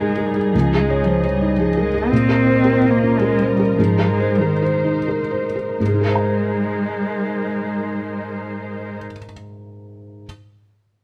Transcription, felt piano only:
0.00 0.50 G#2 soft
0.00 0.11 D#4 soft
0.00 0.36 G#4 soft
0.00 0.17 A#4 soft
0.17 0.36 A#4 soft
0.36 0.54 G#4 soft
0.55 2.08 C#2 soft
0.73 1.00 G#4 soft
0.90 1.18 C#5 soft
1.07 1.25 C5 soft
1.24 1.52 C#5 soft
1.42 1.69 D#4 soft
1.60 1.87 G#4 soft
1.77 1.94 A#4 soft
1.94 2.11 G#4 soft
2.12 3.75 A#2 soft
2.29 2.58 A#4 soft
2.46 2.76 C5 soft
2.65 2.83 A#4 soft
2.84 3.14 C5 soft
3.03 3.33 C#4 soft
3.22 3.52 A#4 soft
3.40 3.59 C5 soft
3.59 3.79 A#4 soft
3.78 5.76 G#2 soft
3.99 4.31 A#4 soft
4.20 4.53 C5 soft
4.41 4.62 A#4 soft
4.62 4.98 C5 soft
4.84 5.21 D#4 soft
5.08 5.46 A#4 soft
5.31 5.55 C5 soft
5.56 5.80 A#4 soft
5.80 8.97 G#2 soft
5.87 9.05 G#3 soft
5.94 9.11 D#4 soft
6.01 9.18 A#4 soft
6.07 9.25 C5 soft
6.15 9.33 A#5 soft

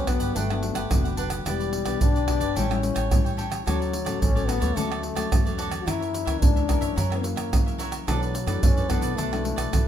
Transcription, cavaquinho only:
0.07 0.20 D4 soft
0.07 0.20 G4 medium
0.07 0.19 B4 soft
0.07 0.18 F#5 medium
0.20 0.34 G4 medium
0.20 0.34 B4 medium
0.20 0.33 F#5 medium
0.35 0.48 D4 medium
0.35 0.48 G4 medium
0.35 0.49 B4 medium
0.35 0.49 F#5 medium
0.50 0.61 G4 soft
0.50 0.62 B4 soft
0.50 0.62 F#5 medium
0.62 muted cavaquinho stroke soft
0.75 1.03 G4 medium
0.75 1.03 B4 medium
0.75 1.02 F#5 medium
1.04 1.16 G4 soft
1.04 1.17 B4 soft
1.04 1.17 F#5 soft
1.17 1.30 D4 medium
1.17 1.31 G4 medium
1.17 1.30 B4 medium
1.17 1.29 F#5 medium
1.30 1.45 G4 soft
1.30 1.44 B4 soft
1.30 1.44 F#5 soft
1.45 1.58 E4 medium
1.45 1.59 G4 medium
1.45 1.59 B4 medium
1.45 1.58 D5 medium
1.60 1.85 G4 soft
1.60 1.84 B4 soft
1.60 1.83 D5 medium
1.85 2.13 G4 medium
1.85 2.13 B4 medium
1.85 2.12 D5 medium
2.15 2.27 G4 soft
2.15 2.27 B4 soft
2.15 2.27 D5 soft
2.27 2.41 E4 soft
2.27 2.41 G4 soft
2.27 2.40 B4 medium
2.27 2.39 D5 soft
2.40 2.54 G4 soft
2.40 2.55 B4 medium
2.40 2.54 D5 medium
2.55 2.68 G4 medium
2.55 2.69 A4 medium
2.55 2.69 C#5 medium
2.55 2.69 G5 medium
2.70 2.82 A4 soft
2.70 2.82 C#5 soft
2.70 2.82 G5 soft
2.82 muted cavaquinho stroke soft
2.94 3.23 A4 soft
2.94 3.23 C#5 medium
2.94 3.23 G5 medium
3.25 3.36 A4 soft
3.25 3.37 C#5 soft
3.25 3.37 G5 soft
3.37 3.51 G4 medium
3.37 3.50 A4 medium
3.37 3.49 C#5 medium
3.37 3.48 G5 medium
3.50 3.65 A4 soft
3.50 3.64 C#5 soft
3.50 3.64 G5 soft
3.66 3.79 F#4 medium
3.66 3.79 A4 medium
3.66 3.79 C#5 medium
3.66 3.79 D5 medium
3.80 4.05 A4 soft
3.80 4.04 D5 soft
4.05 4.34 A4 medium
4.05 4.33 C#5 medium
4.05 4.33 D5 medium
4.35 4.46 A4 soft
4.35 4.47 C#5 soft
4.35 4.48 D5 soft
4.47 4.61 F#4 soft
4.47 4.60 A4 medium
4.47 4.60 C#5 soft
4.47 4.59 D5 medium
4.60 4.75 A4 medium
4.60 4.75 C#5 medium
4.60 4.74 D5 medium
4.76 4.89 F#4 medium
4.76 4.90 A4 medium
4.76 4.90 C#5 medium
4.76 4.89 D5 medium
4.90 5.02 A4 soft
4.90 5.02 C#5 soft
4.90 5.02 D5 medium
5.02 muted cavaquinho stroke soft
5.15 5.44 A4 soft
5.15 5.44 C#5 medium
5.15 5.43 D5 medium
5.46 5.57 A4 soft
5.46 5.58 C#5 soft
5.46 5.58 D5 soft
5.58 5.71 F#4 medium
5.58 5.71 A4 medium
5.58 5.70 C#5 medium
5.58 5.69 D5 medium
5.71 5.86 A4 soft
5.71 5.85 C#5 soft
5.71 5.85 D5 medium
5.86 5.99 F#4 medium
5.86 6.00 A#4 medium
5.86 6.00 C#5 medium
5.86 5.99 E5 medium
6.00 6.26 A#4 soft
6.00 6.25 C#5 soft
6.00 6.24 E5 medium
6.25 6.54 A#4 soft
6.25 6.54 C#5 medium
6.25 6.53 E5 medium
6.56 6.67 A#4 soft
6.56 6.68 C#5 soft
6.56 6.68 E5 medium
6.68 6.82 F#4 medium
6.68 6.81 A#4 soft
6.68 6.81 C#5 medium
6.68 6.80 E5 soft
6.81 6.95 A#4 medium
6.81 6.95 C#5 medium
6.81 6.95 E5 medium
6.96 7.09 F#4 medium
6.96 7.10 A#4 medium
6.96 7.10 C#5 medium
6.96 7.09 E5 medium
7.10 7.22 A#4 soft
7.10 7.23 C#5 soft
7.10 7.23 E5 medium
7.23 muted cavaquinho stroke soft
7.36 7.65 A#4 medium
7.36 7.64 C#5 medium
7.36 7.64 E5 medium
7.66 7.78 A#4 soft
7.66 7.79 C#5 soft
7.66 7.79 E5 soft
7.78 7.92 F#4 medium
7.78 7.92 A#4 medium
7.78 7.91 C#5 medium
7.78 7.90 E5 medium
7.91 8.06 A#4 soft
7.91 8.06 C#5 soft
7.91 8.05 E5 soft
8.07 8.20 D4 medium
8.07 8.21 A4 medium
8.07 8.21 B4 medium
8.07 8.21 D5 medium
8.22 8.47 A4 soft
8.22 8.46 B4 soft
8.22 8.45 D5 soft
8.47 8.75 A4 medium
8.47 8.75 B4 medium
8.47 8.74 D5 medium
8.77 8.88 A4 soft
8.77 8.89 B4 soft
8.77 8.89 D5 medium
8.89 9.02 D4 medium
8.89 9.02 A4 soft
8.89 9.01 B4 medium
8.89 9.00 D5 medium
9.01 9.16 A4 medium
9.01 9.16 B4 medium
9.01 9.15 D5 medium
9.17 9.30 D4 medium
9.17 9.31 A4 medium
9.17 9.31 B4 medium
9.17 9.30 D5 medium
9.31 9.43 A4 soft
9.31 9.43 B4 soft
9.31 9.43 D5 medium
9.44 muted cavaquinho stroke soft
9.56 9.85 A4 soft
9.56 9.85 B4 medium
9.56 9.84 D5 medium

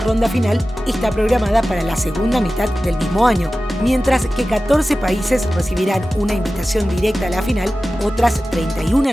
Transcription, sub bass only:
0.08 0.33 E1 medium
0.34 0.58 F#2 medium
0.77 1.02 E1 loud
1.03 1.27 E1 medium
1.29 1.44 B1 medium
1.46 1.71 E1 loud
1.72 1.97 E1 medium
2.15 2.40 E1 medium
2.41 2.65 E1 medium
2.67 2.82 B1 medium
2.84 3.09 E1 loud
3.10 3.34 E1 medium
3.53 3.78 E1 loud
3.79 4.03 E1 loud
4.05 4.20 B1 medium
4.22 4.47 E1 loud
4.48 4.72 E1 medium
4.91 5.16 E1 loud
5.17 5.44 E1 medium
5.42 5.61 E2 loud
5.60 5.77 B1 medium
6.28 6.54 F#1 loud
6.55 6.79 F#1 medium
6.80 6.96 C#2 medium
6.98 7.23 F#1 loud
7.24 7.48 F#1 medium
7.67 7.92 F#1 loud
7.93 8.17 F#1 medium
8.18 8.34 C#2 medium
8.36 8.60 F#1 loud
8.62 8.86 F#1 medium

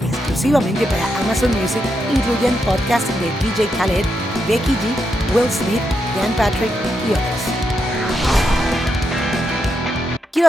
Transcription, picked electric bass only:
0.00 0.12 B1 medium
0.12 0.27 B1 medium
0.28 0.42 B1 medium
0.42 0.58 B1 medium
0.59 0.74 B1 medium
0.74 0.91 C#2 medium
0.91 1.12 C2 medium
1.22 1.32 C2 medium
1.37 1.48 C2 medium
1.53 1.64 C2 loud
1.69 1.79 A2 medium
1.84 1.95 C2 loud
2.01 2.11 G2 medium
2.16 2.37 C2 medium
2.47 2.57 C2 loud
2.63 2.73 C2 loud
2.78 2.89 C2 loud
2.94 3.04 A2 medium
3.10 3.20 C2 loud
3.26 3.36 G2 medium
3.41 3.62 A1 medium
3.72 3.83 A1 medium
3.88 3.98 A1 medium
4.03 4.14 A1 loud
4.18 4.29 F#2 loud
4.34 4.45 A1 medium
4.50 4.60 E2 medium
4.66 4.86 A1 medium
4.97 5.08 A1 medium
5.13 5.23 A1 medium
5.29 5.39 A1 loud
5.44 5.54 F#2 medium
5.59 5.70 A1 medium
5.75 5.85 C#2 medium
5.90 6.11 B1 medium
6.22 6.32 B1 loud
6.37 6.48 B1 medium
6.53 6.63 B1 medium
6.70 6.80 A2 medium
6.84 6.94 B1 loud
7.00 7.10 F#2 medium
7.15 7.36 B1 medium
7.46 7.57 B1 medium
7.62 7.72 B1 medium
7.78 7.88 B1 medium
7.94 8.04 A2 medium
8.09 8.20 D#2 loud
8.25 8.35 E1 medium
8.41 8.61 E1 medium
8.71 8.82 E1 loud
8.87 8.97 E1 medium
9.02 9.12 E1 loud
9.17 9.28 C#2 medium
9.32 9.43 E1 loud
9.47 9.58 B1 medium
9.64 9.85 E1 medium
9.95 10.06 E1 medium
10.11 10.17 E1 medium

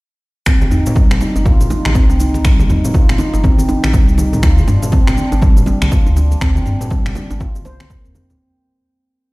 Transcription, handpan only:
0.46 0.60 C4 medium
0.71 0.85 D#4 medium
0.96 1.09 G3 medium
1.21 1.34 D#4 medium
1.45 1.59 F4 medium
1.70 1.78 D#4 medium
1.95 2.08 C4 medium
2.20 2.33 D#4 medium
2.45 2.58 G3 medium
2.69 2.83 D#4 medium
2.94 3.08 F4 medium
3.19 3.27 D#4 medium
3.44 3.57 C4 medium
3.68 3.82 D#4 medium
3.93 4.07 G3 medium
4.18 4.32 D#4 medium
4.43 4.56 F4 medium
4.68 4.76 D4 medium
4.92 5.06 C4 medium
5.17 5.31 D4 medium
5.42 5.56 G3 medium
5.67 5.80 D4 medium
5.92 6.05 F4 medium
6.17 6.25 D4 medium
6.41 6.55 C4 medium
6.66 6.80 D4 medium
6.91 7.04 G3 medium
7.16 7.29 D4 medium
7.41 7.54 F4 medium
7.65 7.79 C5 medium
7.90 8.04 A#3 medium
8.05 8.14 C4 medium
8.15 8.29 C4 medium
8.30 8.39 C4 medium

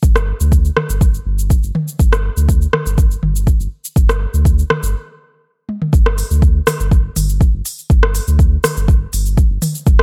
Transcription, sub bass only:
0.03 0.33 G1 loud
0.40 0.70 D2 medium
0.89 1.19 G1 medium
1.26 1.55 G1 medium
1.64 1.71 G1 loud
2.00 2.29 G1 loud
2.37 2.66 D2 medium
2.86 3.15 G1 medium
3.22 3.52 G1 medium
3.60 3.67 G1 loud
3.96 4.26 G1 loud
4.34 4.63 D2 medium
4.83 4.95 G1 medium
5.93 6.23 G1 loud
6.31 6.60 D2 medium
6.80 7.09 G1 medium
7.16 7.46 G1 medium
7.54 7.61 G1 loud
7.90 8.20 G1 loud
8.28 8.57 D2 medium
8.77 9.06 G1 medium
9.13 9.43 G1 medium
9.50 9.58 G1 loud
9.87 10.02 G1 loud

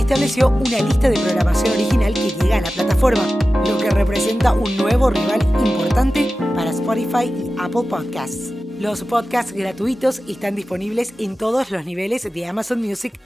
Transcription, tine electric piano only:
0.15 0.26 D#3 medium
0.15 0.26 G#3 medium
0.15 0.26 A#3 medium
0.15 0.26 C4 medium
0.15 0.26 G4 medium
0.40 0.57 D#3 medium
0.40 0.57 G#3 medium
0.40 0.57 A#3 medium
0.40 0.57 C4 medium
0.40 0.57 G4 loud
0.79 1.12 D#3 medium
0.79 1.13 G#3 medium
0.79 1.13 A#3 medium
0.79 1.13 C4 medium
0.79 1.13 G#4 medium
1.15 1.51 G#3 medium
1.15 1.51 C#4 medium
1.15 1.51 D#4 medium
1.15 1.51 F4 medium
1.15 1.51 D#5 medium
1.54 1.87 G#3 medium
1.54 1.88 C#4 medium
1.54 1.88 D#4 medium
1.54 1.88 F4 medium
1.54 1.88 C5 loud
1.90 2.01 G#3 medium
1.90 2.01 C#4 medium
1.90 2.01 D#4 medium
1.90 2.01 F4 medium
1.90 2.01 C5 medium
2.15 2.26 G#3 medium
2.15 2.26 C#4 medium
2.15 2.26 D#4 medium
2.15 2.26 F4 medium
2.15 2.26 C5 medium
2.40 2.56 G#3 medium
2.40 2.57 C#4 medium
2.40 2.57 D#4 medium
2.40 2.57 F4 medium
2.40 2.57 C5 loud
2.79 3.12 G#3 medium
2.79 3.13 C#4 medium
2.79 3.13 D#4 medium
2.79 3.13 F4 medium
2.79 3.13 C#5 medium
3.15 3.51 G#3 medium
3.15 3.51 C#4 medium
3.15 3.51 D#4 medium
3.15 3.51 F4 medium
3.15 3.51 D#5 medium
3.54 3.87 G#3 medium
3.54 3.88 C#4 medium
3.54 3.88 D#4 medium
3.54 3.88 F4 medium
3.54 3.88 C5 loud
3.90 4.01 G#3 medium
3.90 4.01 C#4 medium
3.90 4.01 D#4 medium
3.90 4.01 F4 medium
3.90 4.01 C5 medium
4.15 4.26 G#3 medium
4.15 4.26 C#4 medium
4.15 4.26 D#4 medium
4.15 4.26 F4 medium
4.15 4.26 C5 medium
4.40 4.57 G#3 medium
4.40 4.57 C#4 medium
4.40 4.57 D#4 medium
4.40 4.57 F4 medium
4.40 4.57 C5 loud
4.79 5.12 G#3 medium
4.79 5.13 C#4 medium
4.79 5.13 D#4 medium
4.79 5.13 F4 medium
4.79 5.13 C#5 medium
5.15 5.51 G#3 medium
5.15 5.51 C#4 medium
5.15 5.51 D#4 medium
5.15 5.51 F4 medium
5.15 5.51 D#5 medium
5.54 5.87 G#3 medium
5.54 5.88 C#4 medium
5.54 5.88 D#4 medium
5.54 5.88 F4 medium
5.54 5.88 C5 loud
5.90 6.01 G#3 medium
5.90 6.01 C#4 medium
5.90 6.01 D#4 medium
5.90 6.01 F4 medium
5.90 6.01 C5 medium
6.15 6.26 G#3 medium
6.15 6.26 C#4 medium
6.15 6.26 D#4 medium
6.15 6.26 F4 medium
6.15 6.26 C5 medium
6.39 11.29 F3 medium
6.39 11.30 A#3 medium
6.39 11.31 C4 medium
6.39 11.32 D4 medium
6.39 11.32 A4 medium

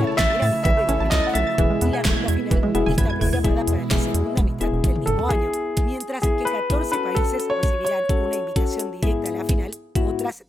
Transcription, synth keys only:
0.00 0.30 C#4 medium
0.00 0.30 E4 medium
0.00 0.30 A4 medium
0.89 1.03 C#4 medium
0.89 1.03 E4 medium
0.89 1.03 A4 medium
1.12 1.41 C#4 medium
1.12 1.41 E4 medium
1.12 1.41 A4 medium
1.58 2.16 B3 medium
1.58 2.16 E4 medium
1.58 2.16 G#4 medium
2.75 2.89 B3 medium
2.75 2.89 E4 medium
2.75 2.89 G#4 loud
2.98 3.27 B3 medium
2.98 3.27 E4 medium
2.98 3.27 B4 medium
3.44 3.73 B3 medium
3.44 3.73 E4 medium
3.44 3.73 G#4 loud
3.91 4.34 B3 medium
3.91 4.34 E4 medium
3.91 4.34 G#4 medium
4.61 5.04 B3 medium
4.61 5.04 E4 medium
4.61 5.04 G#4 medium
5.30 5.88 B3 medium
5.30 5.88 E4 medium
5.30 5.88 G#4 medium
6.23 6.52 B3 medium
6.23 6.52 E4 medium
6.23 6.52 G#4 medium
6.70 6.93 B3 medium
6.70 6.93 E4 medium
6.70 6.93 G#4 medium
6.93 7.68 C#4 medium
6.93 7.68 F#4 medium
6.93 7.68 A4 medium
8.10 8.38 C#4 medium
8.10 8.38 F#4 medium
8.10 8.38 A4 medium
8.56 8.85 C#4 medium
8.56 8.85 F#4 medium
8.56 8.85 A4 medium
9.03 9.60 G#2 medium
9.03 9.60 B3 medium
9.03 9.60 E4 medium
9.03 9.60 G#4 medium
9.96 10.24 G#2 medium
9.96 10.24 B3 medium
9.96 10.24 E4 medium
9.96 10.24 F#4 medium

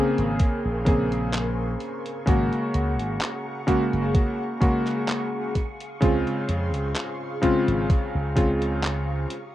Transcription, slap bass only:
0.18 0.36 G#1 medium
0.65 1.75 A#1 medium
2.27 2.49 G#1 medium
2.74 3.00 C#2 medium
3.00 3.18 G#1 medium
3.93 4.11 F#1 loud
6.02 6.23 C#2 medium
6.49 6.74 F2 medium
6.74 6.92 C#2 medium
7.68 7.86 G#1 loud
8.15 9.25 C#2 loud

